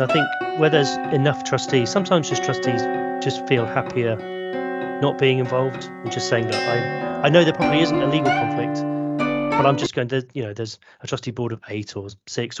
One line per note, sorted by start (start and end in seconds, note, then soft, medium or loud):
0.00 0.72 D4 soft
0.09 0.65 D2 medium
0.09 2.56 F#5 medium
0.41 2.29 F#4 medium
0.72 2.60 C4 soft
1.04 1.60 D2 medium
1.68 3.55 F#3 medium
1.97 2.54 D2 medium
2.31 3.83 F#4 medium
2.64 3.84 C4 soft
2.94 3.49 D2 medium
3.57 5.44 F#3 soft
3.86 4.42 D2 medium
4.19 6.05 F#4 medium
4.53 6.38 C4 medium
4.81 5.37 D2 medium
5.45 7.62 F#3 medium
5.74 6.31 D2 medium
6.06 7.59 F#4 medium
6.38 6.52 A3 soft
6.52 7.62 C4 soft
6.68 6.99 D2 medium
7.00 7.30 E2 medium
7.31 7.59 F#2 medium
7.60 8.18 G2 medium
7.60 9.86 D3 medium
7.60 9.18 B3 medium
7.60 8.25 D4 medium
7.60 7.93 F4 medium
7.60 8.21 G5 medium
7.94 9.81 F4 medium
8.25 9.86 D4 medium
8.25 9.19 G5 medium
8.56 9.13 G2 medium
9.19 9.86 B3 medium
9.19 9.52 D5 medium
9.50 9.86 G2 medium
9.50 9.86 B4 medium
9.82 9.86 F4 medium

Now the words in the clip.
I think where there's enough trustees, sometimes just trustees just feel happier not being involved and just saying, look, I I know there probably isn't a legal conflict, but I'm just going to, you know, there's a trustee board of eight or six